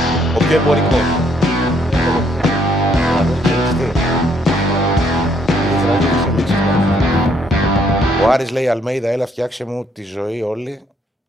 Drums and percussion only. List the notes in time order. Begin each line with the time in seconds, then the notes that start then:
0.40 snare, open hi-hat
0.91 kick, open hi-hat
1.42 snare, open hi-hat
1.93 kick, open hi-hat
2.44 snare, open hi-hat
2.94 kick, open hi-hat
3.45 snare, open hi-hat
3.95 kick, open hi-hat
4.46 snare, open hi-hat
4.97 kick, open hi-hat
5.48 snare, open hi-hat
5.62 snare
6.00 snare
6.12 snare
6.38 snare
6.49 high tom
6.75 high tom
6.88 mid tom
7.00 kick
7.14 mid tom
7.26 mid tom
7.51 mid tom
7.64 floor tom
7.76 floor tom
7.89 floor tom
8.02 kick